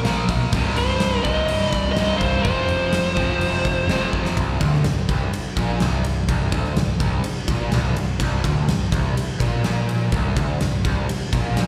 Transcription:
0.03 0.20 A#1 medium
0.03 0.50 A#2 medium
0.03 0.51 F3 medium
0.03 0.52 A#3 medium
0.03 snare loud
0.03 crash medium
0.29 0.44 B1 medium
0.29 kick medium
0.29 snare soft
0.29 crash medium
0.52 0.68 C1 medium
0.52 1.23 C2 loud
0.52 1.23 G2 loud
0.52 1.21 C3 loud
0.52 kick loud
0.52 crash medium
0.76 0.92 C1 medium
0.76 1.23 C5 loud
0.76 crash medium
1.00 1.16 C1 medium
1.00 snare loud
1.00 crash medium
1.23 1.40 C1 medium
1.23 1.95 C2 medium
1.23 1.95 G2 medium
1.23 1.94 C3 medium
1.23 1.72 D#5 loud
1.23 kick medium
1.23 crash medium
1.48 1.63 C1 loud
1.48 crash medium
1.72 1.88 C1 medium
1.72 1.91 D5 loud
1.72 kick medium
1.72 crash medium
1.92 2.17 D#5 loud
1.96 2.12 C1 medium
1.96 2.43 C2 medium
1.96 2.44 G2 medium
1.96 2.44 C3 medium
1.96 snare loud
1.96 crash medium
2.17 2.36 C1 medium
2.17 2.42 C5 medium
2.17 kick medium
2.17 crash medium
2.43 2.60 F1 medium
2.43 3.14 F2 medium
2.43 3.15 C3 loud
2.43 3.14 F3 loud
2.43 4.08 C5 medium
2.43 kick loud
2.43 crash medium
2.68 2.84 F1 medium
2.68 crash medium
2.92 3.08 F1 medium
2.92 snare loud
2.92 crash medium
3.15 3.32 C1 medium
3.15 3.87 F2 medium
3.15 3.88 C3 medium
3.15 3.86 F3 medium
3.15 kick medium
3.15 crash medium
3.39 3.55 F1 loud
3.39 crash medium
3.65 3.80 F1 medium
3.65 kick medium
3.65 crash medium
3.87 4.03 F1 medium
3.87 4.35 F2 medium
3.87 4.35 C3 medium
3.87 snare loud
3.87 crash medium
3.92 4.37 F3 medium
4.13 4.28 F1 medium
4.13 kick medium
4.25 snare medium
4.36 4.59 C1 medium
4.36 4.60 C2 loud
4.36 kick medium
4.36 ride loud
4.61 4.83 D1 medium
4.61 4.84 D2 loud
4.61 kick loud
4.61 ride medium
4.73 snare soft
4.84 5.06 C1 medium
4.84 5.04 C2 medium
4.84 snare loud
4.84 ride loud
5.09 5.31 C1 medium
5.09 5.32 C2 loud
5.09 kick loud
5.09 ride medium
5.33 muted picked electric bass stroke soft
5.33 muted overdriven electric guitar stroke medium
5.33 ride loud
5.57 5.79 A#1 medium
5.57 5.80 A#2 loud
5.57 kick loud
5.57 ride medium
5.80 6.03 C1 medium
5.80 6.04 C2 loud
5.80 snare loud
5.80 ride medium
6.04 6.27 C1 medium
6.04 6.25 C2 medium
6.04 ride medium
6.29 6.51 C1 medium
6.29 6.52 C2 loud
6.29 kick loud
6.29 ride loud
6.52 6.74 D1 medium
6.52 6.76 D2 loud
6.52 kick loud
6.52 ride medium
6.64 snare soft
6.75 6.98 C1 medium
6.75 6.96 C2 medium
6.75 snare loud
6.75 ride loud
7.00 7.21 C1 medium
7.00 7.24 C2 loud
7.00 kick loud
7.00 ride medium
7.21 muted picked electric bass stroke soft
7.21 muted overdriven electric guitar stroke medium
7.21 ride loud
7.48 7.69 A#1 medium
7.48 7.72 A#2 loud
7.48 kick loud
7.48 ride medium
7.69 7.93 C1 medium
7.69 7.96 C2 loud
7.69 snare loud
7.69 ride medium
7.94 8.17 C1 medium
7.94 8.16 C2 medium
7.94 ride medium
8.19 8.42 C1 medium
8.19 8.44 C2 loud
8.19 kick loud
8.19 ride loud
8.44 8.66 D1 medium
8.44 8.67 D2 loud
8.44 kick loud
8.44 ride medium
8.68 8.90 C1 medium
8.68 8.87 C2 medium
8.68 snare loud
8.68 ride loud
8.92 9.14 C1 medium
8.92 9.16 C2 loud
8.92 kick loud
8.92 ride medium
9.15 muted picked electric bass stroke soft
9.15 muted overdriven electric guitar stroke medium
9.15 ride loud
9.40 9.62 A#1 medium
9.40 9.63 A#2 loud
9.40 kick loud
9.40 ride medium
9.63 10.08 A#1 medium
9.63 10.12 A#2 loud
9.63 snare medium
9.63 ride medium
9.89 ride medium
10.12 10.35 C1 medium
10.12 10.35 C2 loud
10.12 kick loud
10.12 ride medium
10.36 10.59 D1 loud
10.36 10.59 D2 medium
10.36 kick loud
10.36 ride medium
10.61 10.83 C1 medium
10.61 10.80 C2 medium
10.61 snare loud
10.61 ride medium
10.85 11.07 C1 medium
10.85 11.08 C2 loud
10.85 kick loud
10.85 ride medium
11.09 muted overdriven electric guitar stroke medium
11.09 muted picked electric bass stroke soft
11.09 ride loud
11.33 11.55 A#1 medium
11.33 11.56 A#2 loud
11.33 kick loud
11.33 ride medium
11.57 11.67 A#1 medium
11.57 11.67 A#2 loud
11.57 snare loud
11.57 ride loud

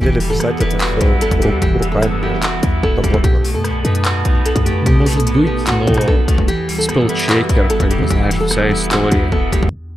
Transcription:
0.00 0.39 E1 loud
0.00 1.01 E3 loud
0.00 3.21 G3 medium
0.00 0.28 G4 loud
0.00 3.21 F#5 medium
0.00 3.21 E6 medium
0.20 1.21 G3 medium
0.20 open hi-hat medium
0.30 0.59 A4 medium
0.40 1.20 B3 medium
0.40 cross-stick medium
0.40 closed hi-hat medium
0.60 0.99 E1 loud
0.60 1.00 E4 medium
0.60 1.18 B4 medium
0.60 closed hi-hat medium
0.71 closed hi-hat medium
0.80 1.82 F#4 loud
0.80 clap loud
0.80 closed hi-hat medium
1.01 1.23 B1 loud
1.01 2.02 E4 medium
1.01 kick medium
1.01 closed hi-hat medium
1.21 1.31 G1 loud
1.21 2.01 B3 medium
1.21 1.41 A4 medium
1.21 closed hi-hat loud
1.31 1.53 E1 loud
1.31 kick loud
1.31 closed hi-hat medium
1.42 1.81 G3 medium
1.42 1.60 G4 medium
1.42 closed hi-hat medium
1.52 1.61 E2 loud
1.62 2.59 E1 loud
1.62 2.63 E3 loud
1.62 1.90 G4 loud
1.62 kick loud
1.62 closed hi-hat medium
1.82 2.84 G3 medium
1.82 closed hi-hat medium
1.92 2.21 A4 medium
2.02 2.82 B3 medium
2.02 cross-stick medium
2.02 closed hi-hat medium
2.23 2.62 E4 medium
2.23 2.42 G4 medium
2.42 2.81 F#4 medium
2.42 3.24 F#4 medium
2.42 clap loud
2.42 closed hi-hat medium
2.63 2.83 E2 loud
2.63 3.24 E4 medium
2.63 kick medium
2.63 closed hi-hat medium
2.83 3.03 E1 loud
2.83 3.24 B3 medium
2.83 3.02 A4 medium
2.83 kick medium
3.04 3.13 E1 loud
3.04 3.24 G3 medium
3.04 3.23 G4 medium
3.04 kick loud
3.04 closed hi-hat medium
3.14 3.23 E1 loud
3.14 kick loud
3.24 3.56 B1 loud
3.24 4.25 B2 loud
3.24 3.53 G4 loud
3.24 6.45 B4 medium
3.24 6.45 A5 medium
3.24 6.45 D#6 medium
3.24 kick loud
3.24 closed hi-hat medium
3.44 4.46 A3 medium
3.44 open hi-hat medium
3.54 3.71 F#2 loud
3.54 3.83 A4 medium
3.64 4.44 B3 medium
3.64 cross-stick medium
3.64 closed hi-hat medium
3.70 3.84 B1 loud
3.85 4.24 F#2 loud
3.85 4.24 D#4 medium
3.85 4.42 B4 medium
3.85 closed hi-hat medium
3.95 closed hi-hat medium
4.04 5.06 F#4 loud
4.04 clap loud
4.04 closed hi-hat medium
4.25 4.54 B1 loud
4.25 5.27 D#4 medium
4.25 kick medium
4.25 closed hi-hat medium
4.45 5.26 B3 medium
4.45 4.65 A4 medium
4.45 closed hi-hat loud
4.56 4.85 F#2 loud
4.56 kick loud
4.56 closed hi-hat medium
4.66 5.05 A3 medium
4.66 4.85 G4 medium
4.66 closed hi-hat medium
4.86 5.38 B1 loud
4.86 5.88 B2 loud
4.86 5.15 G4 loud
4.86 kick loud
4.86 closed hi-hat medium
5.06 6.08 A3 medium
5.06 closed hi-hat soft
5.06 open hi-hat medium
5.13 5.45 A4 medium
5.13 closed hi-hat medium
5.20 closed hi-hat medium
5.27 6.07 B3 loud
5.27 closed hi-hat medium
5.37 5.64 A1 loud
5.47 5.86 D#4 medium
5.47 5.66 G4 medium
5.62 5.86 B1 loud
5.67 6.48 F#4 loud
5.67 6.05 F#4 medium
5.67 clap loud
5.67 closed hi-hat medium
5.87 6.07 B2 loud
5.87 6.48 D#4 medium
5.87 kick medium
5.87 closed hi-hat soft
5.94 cross-stick loud
5.94 closed hi-hat medium
6.01 closed hi-hat medium
6.07 6.27 B1 loud
6.07 6.48 B3 medium
6.07 6.27 A4 medium
6.07 kick medium
6.28 6.38 B1 loud
6.28 6.48 A3 medium
6.28 6.47 F#4 medium
6.28 kick medium
6.28 closed hi-hat medium
6.38 6.48 E1 loud
6.38 kick loud
6.48 7.50 E3 loud
6.48 9.69 G3 medium
6.48 6.77 G4 loud
6.48 9.69 F#5 medium
6.48 9.69 E6 medium
6.48 closed hi-hat medium
6.68 7.70 G3 medium
6.68 open hi-hat medium
6.78 7.07 A4 medium
6.89 7.69 B3 medium
6.89 cross-stick medium
6.89 closed hi-hat medium
7.09 7.48 E4 medium
7.09 7.66 B4 medium
7.09 closed hi-hat medium
7.19 closed hi-hat medium
7.29 8.31 F#4 loud
7.29 clap loud
7.29 closed hi-hat medium
7.49 7.71 B1 loud
7.49 8.51 E4 medium
7.49 kick medium
7.49 closed hi-hat medium
7.70 7.80 G1 loud
7.70 8.50 B3 medium
7.70 7.89 A4 medium
7.70 closed hi-hat medium
7.80 8.02 E1 loud
7.80 kick loud
7.80 closed hi-hat medium
7.90 8.30 G3 medium
7.90 8.09 G4 medium
7.90 closed hi-hat medium
8.00 8.10 E2 loud
8.10 9.08 E1 loud
8.10 9.12 E3 loud
8.10 8.39 G4 loud
8.10 kick loud
8.10 closed hi-hat medium
8.31 9.32 G3 medium
8.31 closed hi-hat medium
8.41 8.69 A4 medium
8.51 9.31 B3 medium
8.51 cross-stick medium
8.51 closed hi-hat medium
8.71 9.11 E4 medium
8.71 8.90 G4 medium
8.91 9.29 F#4 medium
8.91 9.69 F#4 medium
8.91 clap loud
8.91 closed hi-hat medium
9.12 9.31 E2 loud
9.12 9.69 E4 medium
9.12 kick medium
9.12 closed hi-hat medium
9.32 9.52 E1 loud
9.32 9.69 B3 medium
9.32 9.51 A4 medium
9.32 kick medium
9.52 9.62 E1 loud
9.52 9.69 G3 medium
9.52 9.69 G4 medium
9.52 kick medium
9.52 closed hi-hat medium
9.63 9.69 E1 loud
9.63 kick loud

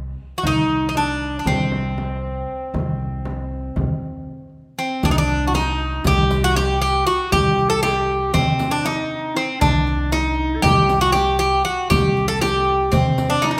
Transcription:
0.00 0.14 C2 medium
0.38 0.44 F#4 medium
0.43 1.42 C2 medium
0.43 0.92 D#4 medium
0.43 0.88 D#4 medium
0.43 darbuka dum loud
0.43 frame drum medium
0.89 0.95 D#4 medium
0.95 1.47 D4 medium
0.95 1.38 D4 medium
0.95 darbuka tek medium
0.95 frame drum medium
1.21 darbuka ka soft
1.39 1.46 D4 medium
1.45 2.44 C2 medium
1.45 4.52 C4 medium
1.45 4.49 C4 medium
1.45 frame drum medium
1.45 darbuka dum medium
1.72 darbuka tek medium
1.72 frame drum medium
1.98 darbuka tek medium
1.98 frame drum medium
2.74 3.72 C2 medium
2.74 darbuka dum medium
2.74 frame drum medium
3.00 darbuka ka soft
3.25 darbuka tek medium
3.25 frame drum medium
3.51 darbuka ka soft
3.76 3.87 C2 medium
3.76 darbuka dum medium
3.76 frame drum medium
4.78 5.05 C4 medium
4.78 5.04 C4 medium
5.03 6.01 C2 medium
5.03 5.17 D4 medium
5.03 5.11 D4 medium
5.03 riq medium
5.03 darbuka dum loud
5.03 frame drum medium
5.11 5.18 D#4 medium
5.18 5.56 D4 medium
5.18 5.47 D4 medium
5.29 riq soft
5.47 5.54 F#4 medium
5.54 6.06 D#4 medium
5.54 6.07 D#4 medium
5.54 riq soft
5.54 darbuka tek medium
5.54 frame drum medium
5.81 darbuka ka soft
6.04 7.03 C2 medium
6.04 6.45 G4 medium
6.04 6.44 G4 loud
6.04 riq medium
6.04 darbuka dum loud
6.04 frame drum medium
6.31 riq soft
6.31 darbuka tek medium
6.31 frame drum medium
6.43 6.57 F#4 medium
6.43 6.56 F#4 loud
6.55 6.80 G4 medium
6.55 riq soft
6.55 darbuka tek medium
6.55 frame drum medium
6.81 7.07 G4 medium
6.81 7.06 G4 medium
6.81 darbuka ka soft
7.05 7.33 F#4 medium
7.05 7.32 F#4 medium
7.05 darbuka ka soft
7.31 8.30 C2 medium
7.31 7.70 G4 medium
7.31 7.69 G4 medium
7.31 riq medium
7.31 frame drum medium
7.31 darbuka dum loud
7.58 riq soft
7.68 7.81 A4 medium
7.68 7.82 A4 medium
7.82 8.35 G4 medium
7.82 8.36 G4 medium
7.82 riq soft
7.82 darbuka tek medium
7.82 frame drum medium
8.33 9.32 C3 medium
8.33 8.72 C4 medium
8.33 8.73 C4 medium
8.33 riq medium
8.33 darbuka dum loud
8.33 frame drum medium
8.59 riq medium
8.59 darbuka tek medium
8.59 frame drum medium
8.71 8.85 D4 medium
8.83 9.36 D#4 medium
8.83 riq soft
8.83 darbuka tek medium
8.83 frame drum medium
9.11 darbuka ka soft
9.35 9.61 C4 medium
9.35 riq soft
9.35 darbuka ka soft
9.60 10.60 C2 medium
9.60 10.13 D4 medium
9.60 10.12 D4 medium
9.60 riq medium
9.60 frame drum medium
9.60 darbuka dum loud
9.87 riq soft
10.12 10.57 D#4 medium
10.12 10.65 D#4 medium
10.12 riq soft
10.12 darbuka tek medium
10.12 frame drum medium
10.38 darbuka ka soft
10.56 10.65 A4 medium
10.62 11.62 C2 medium
10.62 11.01 G4 loud
10.62 11.03 G4 medium
10.62 riq medium
10.62 darbuka dum loud
10.62 frame drum loud
10.89 riq medium
10.89 darbuka tek medium
10.89 frame drum medium
11.01 11.12 F#4 loud
11.01 11.17 F#4 medium
11.12 11.37 G4 loud
11.12 11.66 G4 medium
11.12 riq soft
11.12 darbuka tek medium
11.12 frame drum medium
11.39 11.64 G4 medium
11.39 darbuka ka soft
11.65 11.90 F#4 medium
11.65 riq soft
11.65 darbuka ka soft
11.90 12.89 C2 loud
11.90 12.28 G4 loud
11.90 12.26 G4 medium
11.90 riq medium
11.90 frame drum medium
11.90 darbuka dum medium
12.17 riq soft
12.17 darbuka ka soft
12.28 12.41 A4 medium
12.28 12.43 A4 medium
12.41 12.92 G4 medium
12.41 12.94 G4 medium
12.41 riq soft
12.41 darbuka tek medium
12.41 frame drum medium
12.68 darbuka ka soft
12.92 13.59 C3 medium
12.92 13.32 C4 medium
12.92 riq medium
12.92 frame drum medium
12.92 darbuka dum loud
13.18 riq medium
13.18 darbuka tek medium
13.18 frame drum medium
13.30 13.44 D4 medium
13.42 13.56 D4 medium
13.42 13.50 D#4 medium
13.42 riq medium
13.42 darbuka tek medium
13.42 frame drum medium
13.51 13.57 D#4 medium
13.56 13.59 D#4 medium

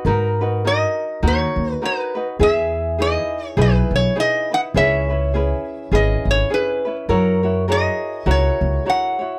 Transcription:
0.05 0.81 G#2 medium
0.05 0.40 D#4 medium
0.05 0.41 F#4 medium
0.05 2.47 A#4 medium
0.05 0.40 A#4 medium
0.05 0.40 B4 medium
0.41 0.64 D#4 soft
0.41 0.65 F#4 medium
0.41 0.65 B4 medium
0.65 1.22 D#4 medium
0.65 1.22 F#4 medium
0.65 1.21 A#4 medium
0.65 1.26 D#5 medium
1.23 1.45 D#2 loud
1.23 1.82 D#4 medium
1.23 1.82 F#4 medium
1.23 1.80 A#4 medium
1.28 1.73 C#5 medium
1.56 1.72 D#2 medium
1.73 1.85 B4 medium
1.82 2.15 D#4 medium
1.82 2.15 F#4 medium
1.82 2.16 A#4 medium
1.82 2.14 B4 medium
1.82 2.27 B4 medium
2.15 2.40 D#4 soft
2.15 2.39 F#4 soft
2.15 2.40 B4 medium
2.39 3.16 E2 medium
2.39 2.99 E4 medium
2.39 2.98 G#4 medium
2.39 4.82 G#4 medium
2.39 2.98 B4 medium
2.39 3.01 E5 loud
2.98 3.56 D#4 medium
2.98 3.58 E4 medium
2.98 3.57 G#4 medium
2.98 3.58 B4 medium
2.98 3.48 D#5 medium
3.48 3.61 C#5 medium
3.57 3.79 B1 loud
3.57 4.15 D#4 medium
3.57 4.16 E4 medium
3.57 4.15 G#4 medium
3.57 4.17 B4 medium
3.61 3.95 B4 medium
3.91 4.07 B1 medium
3.96 4.19 C#5 medium
4.16 4.50 D#4 medium
4.16 4.51 E4 medium
4.16 4.50 G#4 medium
4.16 4.50 B4 medium
4.20 4.53 D#5 loud
4.51 4.75 D#4 soft
4.51 4.75 E4 soft
4.51 4.75 B4 medium
4.51 4.60 F#5 loud
4.74 5.51 C#2 medium
4.74 5.09 C#4 medium
4.74 5.10 E4 medium
4.74 5.09 G#4 medium
4.74 5.08 B4 medium
4.74 7.07 C#5 loud
4.74 5.95 E5 loud
5.09 5.33 C#4 soft
5.09 5.34 E4 soft
5.09 5.34 B4 soft
5.34 5.92 C#4 medium
5.34 5.93 E4 medium
5.34 5.91 G#4 medium
5.34 5.93 B4 medium
5.92 6.14 G#1 medium
5.92 6.51 C#4 medium
5.92 6.51 E4 medium
5.92 6.49 G#4 medium
5.92 6.51 B4 medium
5.92 6.29 D#5 medium
6.25 6.42 G#1 medium
6.31 6.54 C#5 medium
6.50 6.85 C#4 medium
6.50 6.85 E4 medium
6.50 6.85 G#4 medium
6.50 6.84 B4 medium
6.50 6.96 B4 medium
6.85 7.09 C#4 soft
6.85 7.08 E4 soft
6.85 7.10 B4 medium
7.09 7.85 F#2 medium
7.09 7.44 E4 medium
7.09 7.43 F#4 medium
7.09 7.43 A#4 medium
7.09 7.64 A#4 medium
7.09 7.42 C#5 medium
7.43 7.67 E4 soft
7.43 7.68 F#4 medium
7.43 7.68 C#5 medium
7.68 8.25 E4 medium
7.68 8.26 F#4 medium
7.68 9.16 G#4 medium
7.68 8.25 A#4 medium
7.68 8.26 C#5 medium
7.68 8.30 D#5 medium
8.26 8.49 C#2 loud
8.26 8.85 E4 medium
8.26 8.86 F#4 medium
8.26 8.84 A#4 medium
8.26 8.86 C#5 medium
8.31 8.89 C#5 medium
8.61 8.77 C#2 medium
8.86 9.20 E4 medium
8.86 9.20 F#4 medium
8.86 9.19 A#4 medium
8.86 9.18 C#5 medium
8.90 9.31 F#5 loud
9.19 9.38 E4 soft
9.19 9.38 F#4 soft
9.19 9.38 C#5 medium

